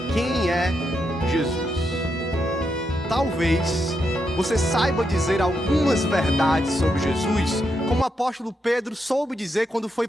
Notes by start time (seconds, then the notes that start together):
Already playing: E2 B2 D#5
0.08 C#4 E4 G#4 C#5, bodhran
0.25 C#5, bodhran
0.30 E4 G#4 C#5
0.36 bodhran
0.53 E5, bodhran
0.65 D#5, bodhran
0.80 C#4 E4 G#4 C#5
0.91 C#4 E4 G#4 C#5, bodhran
1.08 C#4 E4 G#4 C#5
1.20 B2 F#3 B3 E4 F#4 A4 B4, bodhran
1.36 B4, bodhran
1.42 B3 E4 F#4 B4
1.49 B4, bodhran
1.65 D#5, bodhran
1.76 E5, bodhran
1.91 B3 E4 F#4 B4
2.04 B3 E4 F#4 B4, bodhran
2.19 B3 E4 F#4 B4
2.32 E3 F#3 B3 E4 G#4 C#5, bodhran
2.55 B3 E4
2.61 B4, bodhran
2.89 E4, bodhran
3.03 F#3 B3 E4 G#4, bodhran
3.15 F#3 B3 E4 G#4, bodhran
3.31 F#3 B3 E4 G#4, bodhran
3.43 E2 E3 F#3 B3 E4 F#4 B4, bodhran
3.60 A4, bodhran
3.66 B3 E4 F#4, bodhran
3.72 B4, bodhran
3.88 F#3 B3 E4 F#4 D#5, bodhran
4.00 B2 E3 F#3 B3 E4 F#4 E5, bodhran
4.15 F#3 B3 E4 F#4 C#5, bodhran
4.27 D#5, bodhran
4.42 F#3 B3 E4 F#4 C#5, bodhran
4.55 E2 E3 F#3 B3 E4 F#4 B4, bodhran
4.71 G#4, bodhran
4.77 B3 E4 F#4, bodhran
4.83 F#4, bodhran
4.99 F#3 B3 E4 F#4 G#4, bodhran
5.05 bodhran
5.11 B2 E3 F#3 B3 E4 F#4, bodhran
5.27 F#3 B3 E4 F#4, bodhran
5.39 G#4, bodhran
5.52 F#3 D#5 E5, bodhran
5.56 B3 E4 F#4
5.66 F#2 F#3 A3 C#4 F#4 C#5, bodhran
5.83 E5, bodhran
5.89 A3 C#4 F#4, bodhran
5.95 D#5, bodhran
6.11 F#3 A3 C#4 F#4 C#5, bodhran
6.18 bodhran
6.23 C#3 F#3 A3 C#4 F#4 D#5, bodhran
6.39 F#3 A3 C#4 F#4 C#5, bodhran
6.51 B4, bodhran
6.67 F#3 A3 C#4 F#4 A4, bodhran
6.79 F#2 F#3 A3 C#4 F#4 C#5, bodhran
6.95 C#5, bodhran
7.01 A3 C#4 F#4, bodhran
7.07 A4, bodhran
7.23 F#3 A3 C#4 F#4 G#4, bodhran
7.30 bodhran
7.35 C#3 F#3 A3 C#4 F#4 A4, bodhran
7.51 F#3 A3 C#4 F#4 B4, bodhran
7.63 A4, bodhran
7.79 F#3 A3 C#4 F#4 A4, bodhran
7.90 E2 E3 F#3 B3 E4 F#4 B4, bodhran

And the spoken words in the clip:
Quem é Jesus? Talvez você saiba dizer algumas verdades sobre Jesus, como o apóstolo Pedro soube dizer quando foi